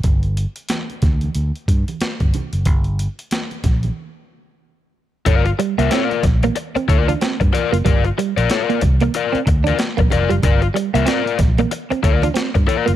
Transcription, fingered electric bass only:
X:1
M:4/4
L:1/16
Q:"Swing 16ths" 1/4=93
K:Gm
V:1 name="Fingered electric bass" clef=bass
G,,,3 z3 D,,2 D,, z G,, z2 G,,, z ^F,,, | G,,,3 z3 B,,,2 z8 | G,,,2 z C,, z2 B,,,2 z2 D,,2 z G,, z ^F,,, | G,,,2 z B,,, z2 C,,2 z2 D,,2 z B,,, F,,, ^F,,, |
G,,,2 z C,, z2 B,,,2 z2 D,,2 z G,, z ^F,,, |]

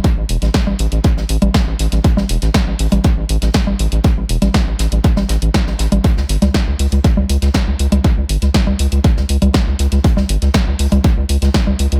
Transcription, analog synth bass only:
X:1
M:4/4
L:1/16
Q:1/4=120
K:C#m
V:1 name="Analog synth bass" clef=bass
z A,,, E,,, A,,, z A,,, A,,, A,,, z A,,, A,,, A,,, z A,,, A,,, A,,, | z A,,, E,,, A,,, z A,,, A,,, A,,, z A,,, A,,, A,,, z A,,, A,,, A,,, | z A,,, E,,, A,,, z A,,, A,,, A,,, z A,,, A,,, A,,, z A,,, A,,, A,,, | z C,, G,,, C,, z C,, C,, C,, z C,, C,, C,, z C,, C,, C,, |
z C,, G,,, C,, z C,, C,, C,, z C,, C,, C,, z C,, C,, C,, | z C,, G,,, C,, z C,, C,, C,, z C,, C,, C,, z C,, C,, C,, |]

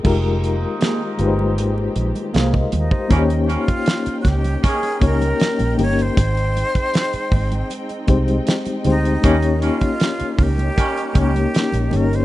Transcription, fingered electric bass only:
X:1
M:4/4
L:1/16
Q:1/4=78
K:Ebmix
V:1 name="Fingered electric bass" clef=bass
F,,,4 z2 G,,,2 A,,,2 B,,, z C,,2 E,, z | E,,3 z3 D,,2 z2 D,,2 z B,,, G,,,2 | A,,,3 z3 A,,,2 z2 C,,2 z2 =D,,2 | E,,3 z3 D,,2 z2 D,,2 z B,,, G,,,2 |]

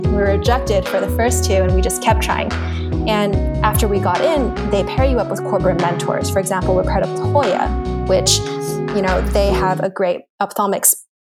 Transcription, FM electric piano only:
X:1
M:4/4
L:1/16
Q:1/4=73
K:B
V:1 name="FM electric piano"
[E,G,B,DF]8- [E,G,B,DF]2 [E,G,B,DF]4 [E,G,B,DF]2 | [C,G,B,CF]8- [C,G,B,CF]3 [D,G,B,CF]4- [D,G,B,CF] | [D,G,B,CF]8- [D,G,B,CF]2 [D,G,B,CF]4 [D,G,B,CF]2 |]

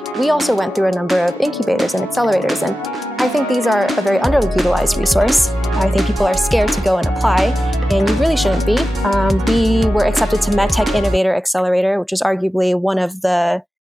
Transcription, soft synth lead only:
X:1
M:4/4
L:1/16
Q:"Swing 16ths" 1/4=172
K:Ebm
V:1 name="Soft synth lead"
e3 f3 d8 z2 | =d4 =e4 ^f3 e3 f2 | a3 f3 e8 z2 | e8 d8 |
e4 f2 a8 z2 | ^f8 =e3 =d3 f2- | ^f4 z12 | e8 d8 |]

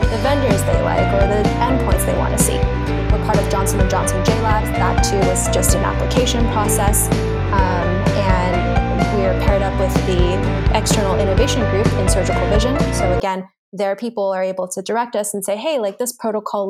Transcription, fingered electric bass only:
X:1
M:4/4
L:1/8
Q:1/4=127
K:G
V:1 name="Fingered electric bass" clef=bass
G,,, G,,, G,,, A,,, _B,,, B,,, B,,, C,, | B,,, B,,, B,,, B,,, A,,, A,,, A,,, A,,, | G,,, G,,, G,,, B,,, _B,,, B,,, B,,, B,,, | B,,, B,,, B,,, G,,, A,,, A,,, A,,, F,,, |
G,,, G,,, G,,, A,,, _B,,, B,,, B,,, B,,, | B,,, B,,, B,,, G,,, A,,, A,,, A,,, F,,, | G,,, G,,, G,,, G,,, _B,,, B,,, B,,, B,,, |]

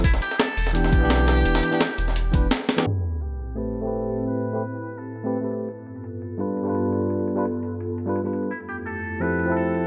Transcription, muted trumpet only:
X:1
M:4/4
L:1/8
Q:"Swing 16ths" 1/4=170
K:Am
V:1 name="Muted trumpet"
E G A2 G4- | G6 z2 | E2 G2 A4 | B4 A3 z |
z8 | z8 | E G A2 B2 A2 |]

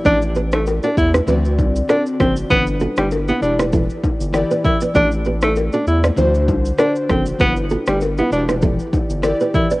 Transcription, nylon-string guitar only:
X:1
M:4/4
L:1/16
Q:"Swing 16ths" 1/4=98
K:G
V:1 name="Nylon-string guitar"
[Ad] z [GB] z2 [FA] z [GB] [FB]2 z2 [FA] z [DF] z | [GB] z [FA] z2 [EG] z [GB] [EA]2 z3 [GB] z [Bd] | [Ad] z [GB] z2 [FA] z [Bd] [Ac]2 z2 [FB] z [FA] z | [GB] z [FA] z2 [EG] z [GB] [EA]2 z3 [GB] z [Bd] |]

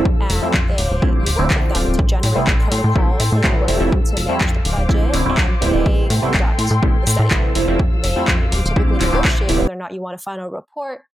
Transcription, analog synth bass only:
X:1
M:4/4
L:1/16
Q:1/4=124
K:Am
V:1 name="Analog synth bass" clef=bass
F,, z F,,, z F,,2 D,,, D,,, D,, D,,, D,,, D,,, D,,2 D,,, D,,, | A,,, z A,, A,,, A,,,2 A,, A,, A,,, z A,, A,, A,,, z F,,, F,,, | F,, z F,,, F,, F,,2 D,,, D,,, D,, D,,, D,,, D,,, D,, z D,,, D,,, | A,,, z A,, A,,, A,,,2 A,, A,, A,,, z A,, A,, A,,, z F,,, F,,, |
F,, z F,,, z F,,2 D,,, D,,, D,, z D,,, D,,, D,, z D,,, D,,, |]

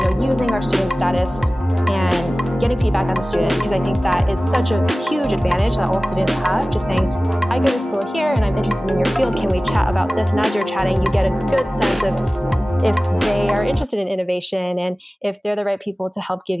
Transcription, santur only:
X:1
M:4/4
L:1/8
Q:"Swing 16ths" 1/4=173
K:Fm
V:1 name="Santur" clef=bass
F, F, E F, F, F, F, E | F, F, F F, B, B, B, C | F, F, E F, F, F, F, E | F, F, F F, B, F, C F, |
F, F, E F, F, F, F, E | F, F, F F, B, F F F, | F, F, E F, F, F, F, E | F, F, F F, B, F, C F, |
F, F, E F, F, F, F, E | F, F, F F, B, B, B, C |]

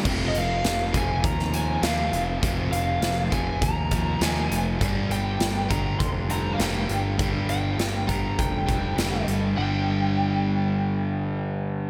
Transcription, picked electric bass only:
X:1
M:4/4
L:1/8
Q:1/4=101
K:Fdor
V:1 name="Picked electric bass" clef=bass
F,,, F,,, F,,, F,,, E,,2 E,, F,,, | F,,, F,,, F,,, F,,, E,,2 E,, F,,, | G,,, G,,, G,,, G,,, F,,,2 F,,, G,,, | G,,, G,,, G,,, G,,, F,,,2 F,,, G,,, |
G,,,8 |]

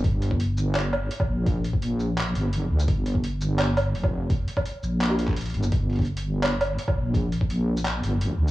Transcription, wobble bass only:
X:1
M:4/4
L:1/8
Q:1/4=169
K:Gm
V:1 name="Wobble bass" clef=bass
G,,,6 z B,,,- | B,,,4- B,,, G,,,2 D,, | G,,,6 F,,,2- | F,,, z2 B,,,4 G,,, |
G,,,6 z B,,,- | B,,,4- B,,, G,,,2 D,, |]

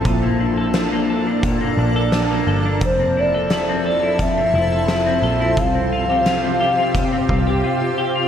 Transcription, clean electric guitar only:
X:1
M:4/4
L:1/16
Q:1/4=87
K:F
V:1 name="Clean electric guitar"
B,, B, D A D B, A D B,, B, D A D B, A D | F,, C E A E C A E F,, C E A E C A E | C, C F G F C G F C, C F G F C G F |]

